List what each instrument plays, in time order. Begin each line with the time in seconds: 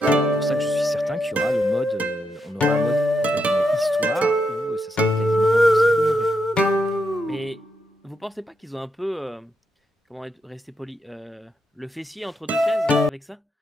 Already playing: koto A3 C4 D4 E4 D5
0.01 koto G4 A4, shakuhachi E5
0.07 koto D3 C5
0.12 koto D5, shakuhachi D5
1.35 shakuhachi C5, koto C5
2.00 koto C5
2.61 koto D3 C5, shakuhachi D5
2.79 koto D5
3.24 koto E5
3.37 koto E5
3.44 shakuhachi D5, koto D5
4.03 koto C5
4.15 shakuhachi C5
4.21 koto A4, shakuhachi A4
4.97 koto A2 A4, shakuhachi A4
5.52 shakuhachi A#4
5.67 shakuhachi A4
5.83 shakuhachi A#4
5.98 shakuhachi A4
6.56 koto G3 G4, shakuhachi G4
12.49 koto E5, shakuhachi E5
12.89 koto D3 D5
12.93 shakuhachi D5